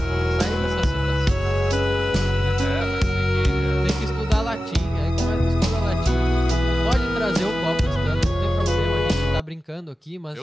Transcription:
Already playing: E1 C#3 F#3 G#3 E4 F#4 C#5 G#5 E6
0.00 A#4
0.40 G#3 B4, snare, closed hi-hat
0.83 C#2 E4, kick, closed hi-hat
1.26 F#1 F#3 G#3 G#4 B4 C#5 F#5, kick, closed hi-hat
1.71 C#4 B4, closed hi-hat
2.14 F#1 F#3, snare, closed hi-hat
2.58 C#4 B4, closed hi-hat
2.81 A#4
3.01 F#1 F#3 F#4 A#4, kick, closed hi-hat
3.45 C#2 C#4, kick, closed hi-hat
3.89 F#3, snare, closed hi-hat
4.32 C#4, kick, closed hi-hat
4.75 E1 E3 E4 G#4 E5 D#6, kick, closed hi-hat
5.18 B3, closed hi-hat
5.40 E1
5.62 E3, snare, closed hi-hat
6.05 B1 B3 F#4, closed hi-hat
6.49 E3 B4, closed hi-hat
6.91 G#1 B3 A#4, kick, closed hi-hat
7.35 E3 B4, snare, closed hi-hat
7.79 F#1 B3, kick, closed hi-hat
7.87 C#5
7.96 B4
8.07 A#4
8.15 B4
8.23 F1 F3 G#3 G#4 C#5 F5 C#6, kick, closed hi-hat
8.60 C#5
8.66 F4 B4, closed hi-hat
9.10 F1 C#4, snare, closed hi-hat

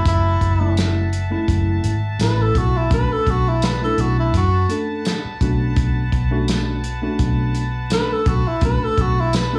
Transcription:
Already playing: G#3 A3 C#4 F#4 E5 F#5 A5
0.06 F#1 E4, kick, closed hi-hat
0.41 F#1, kick, closed hi-hat
0.60 G#3 A3 C#4 E4
0.77 snare, closed hi-hat, tambourine
1.13 closed hi-hat
1.31 G#3 A3 C#4 E4
1.48 F#1, kick, closed hi-hat
1.84 G#1, closed hi-hat
2.19 A1 G#3 A3 C#4 E4 B4, snare, closed hi-hat, tambourine
2.42 A4
2.55 B1 F#4, kick, closed hi-hat
2.77 E4
2.90 B1 A3 C#4 D4 F#4 B4 F#5, kick, closed hi-hat
3.12 A4
3.27 B1 F#4, kick, closed hi-hat
3.48 E4
3.62 B4, snare, closed hi-hat, tambourine
3.81 A3 C#4 D4 E4 A4
3.98 B1 F#4, closed hi-hat
4.19 E4
4.34 F#2 F#4, kick, closed hi-hat
4.69 A3 C#4 D4 A4, closed hi-hat
5.05 snare, closed hi-hat, tambourine
5.25 muted fingered electric bass stroke
5.41 B1 A3 C#4 D4 F#4, kick, closed hi-hat
5.76 B1, kick, closed hi-hat
6.12 B1, kick, closed hi-hat
6.31 A3 C#4 D4 F#4
6.48 snare, closed hi-hat, tambourine
6.84 closed hi-hat
7.02 A3 C#4 D4 F#4
7.19 B1, kick, closed hi-hat
7.55 closed hi-hat
7.90 A3 C#4 D4 A4 B4, snare, closed hi-hat, tambourine
8.13 A4
8.26 B1 F#4, kick, closed hi-hat
8.47 E4
8.61 B1 A3 C#4 D4 F#4 B4, kick, closed hi-hat
8.84 A4
8.98 B1 F#4, kick, closed hi-hat
9.20 E4
9.33 B4, snare, closed hi-hat, tambourine
9.52 A3 C#4 D4 F#4 A4

